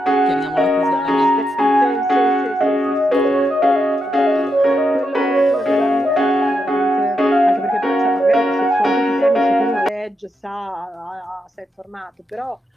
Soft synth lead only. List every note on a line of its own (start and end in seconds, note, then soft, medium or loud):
0.06 0.59 F#5 loud
0.57 0.84 D#5 loud
0.83 1.61 A#5 loud
1.59 1.86 G#5 loud
1.85 2.09 F#5 loud
2.10 2.62 F#5 loud
2.61 3.13 D#5 loud
3.11 3.24 B4 medium
3.25 3.49 C#5 medium
3.50 3.61 D#5 medium
3.62 3.77 F5 loud
3.76 4.03 D#5 medium
4.01 4.15 F#5 medium
4.13 4.28 F5 loud
4.27 4.51 D#5 medium
4.52 4.63 C#5 medium
4.64 4.79 C#5 medium
4.78 5.04 D#5 medium
5.03 5.16 C#5 medium
5.15 5.28 A#4 medium
5.28 5.55 C#5 medium
5.54 5.81 D#5 medium
5.79 6.04 F5 medium
6.05 6.18 D#5 medium
6.17 6.41 F#5 loud
6.42 6.66 G#5 medium
6.67 7.15 F#5 medium
7.18 7.24 D#5 loud
7.32 7.58 F5 medium
7.57 7.71 F#5 medium
7.69 7.84 G#5 loud
7.83 8.08 F#5 medium
8.20 8.35 C#5 loud
8.33 8.58 F5 medium
8.59 8.70 F#5 medium
8.71 8.86 G#5 loud
8.84 9.10 F#5 medium
9.22 9.36 C#5 loud
9.35 9.62 F5 medium
9.60 9.72 F#5 medium
9.72 9.87 G#5 loud